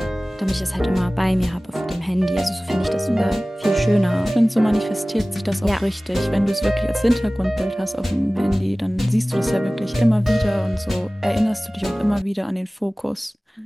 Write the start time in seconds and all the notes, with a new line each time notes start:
Already playing: D#4 G#4 C5
0.00 F1, brush sweep, snare
0.33 muted upright bass stroke
0.48 C2, snare, hi-hat pedal
0.79 D3 G#3 A#3 F4 A#4, kick
0.84 D4
0.95 A#1, brush sweep, snare
1.42 D2, snare, hi-hat pedal
1.73 D#3 G3 D4 F4, snare
1.89 D#2, brush sweep, snare
2.21 D5
2.37 F2 F5, snare, hi-hat pedal
2.68 D#3 G3 D4 F4 F5, snare
2.83 G2 G4 A#4 D#5, brush sweep, snare
3.17 A#4 D5 F5
3.31 D3, snare, hi-hat pedal
3.62 D#3 G3 D4 F4 G4 D5, snare, ride
3.78 A#2, brush sweep
4.10 D#5
4.24 C3 D5, snare, hi-hat pedal
4.56 D3 G3 D4 F4 C5
4.71 D3 F4 G4 D5, brush sweep, snare
5.19 G2, hi-hat pedal, high tom
5.35 high tom
5.52 high tom
5.66 D#2, brush sweep, kick, snare, crash
6.14 G#1 D#3 G#3 C4 G4 C5, snare, hi-hat pedal
6.47 D5, snare
6.62 A#1 D#5, brush sweep, snare
6.66 C5
6.95 C5
7.09 C2 A#4, snare, hi-hat pedal
7.44 D#5
7.56 D2 D5, brush sweep, snare
7.61 F4
8.03 F2, snare, hi-hat pedal
8.36 D3 G3 B3 F4
8.51 G2, brush sweep, snare
8.98 B2, snare, hi-hat pedal
9.31 D#3 A#3 C4 G4, snare
9.46 C3 D#4 A#4, brush sweep, snare
9.94 A#2 D5, snare, hi-hat pedal
10.26 A#4 D#5, kick, crash
10.41 G#2, brush sweep
10.57 G2
10.73 D#2
10.89 G2, snare, hi-hat pedal
11.23 C#5 F5
11.35 F2, brush sweep, snare
11.83 C#2 F3 A#3 C#4 G#4, snare, hi-hat pedal
12.16 snare